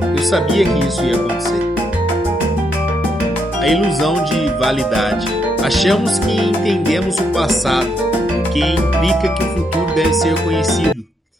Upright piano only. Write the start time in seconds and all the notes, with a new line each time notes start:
0.01 F3 F4 F5
0.34 A3 A4 C5
0.50 F3 F4 F5
0.66 A3 A4 C5
0.98 F3 F4 F5
1.29 F3 F4 F5
1.45 F3 F4 F5
1.77 G#3 G#4 A#4
2.10 F3 F4 F5
2.25 G#3 G#4 A#4
2.57 G3 G4 G5
2.88 A#3 A#4 D5
3.04 G3 G4 G5
3.20 A#3 A#4 D5
3.52 G3 G4 G5
3.84 G3 G4 G5
3.99 G3 G4 G5
4.31 C4 C5 D#5
4.63 G#3 G#4 G#5
4.79 C4 C5 D#5
5.11 F3 F4 F5
5.43 A#3 A#4 D5
5.59 F3 F4 F5
5.75 A#3 A#4 D5
6.06 F3 F4 F5
6.38 F3 F4 F5
6.54 F3 F4 F5
6.86 A#3 A#4 D5
7.18 F3 F4 F5
7.34 A#3 A#4 D5
7.66 F3 F4 F5
7.98 A#3 A#4 D5
8.14 F3 F4 F5
8.29 A#3 A#4 D5
8.61 F3 F4 F5
8.94 E3 E4 E5
9.09 E3 E4 E5
9.41 G3 G4 A#4
9.73 E3 E4 E5
9.89 G3 G4 A#4
10.20 F3 F4 F5
10.53 A3 A4 C5
10.68 F3 F4 F5
10.84 A3 A4 C5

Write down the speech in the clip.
Eu sabia que isso ia acontecer a ilusão de validade. Achamos que entendemos o passado, o que implica que o futuro deve ser conhecido.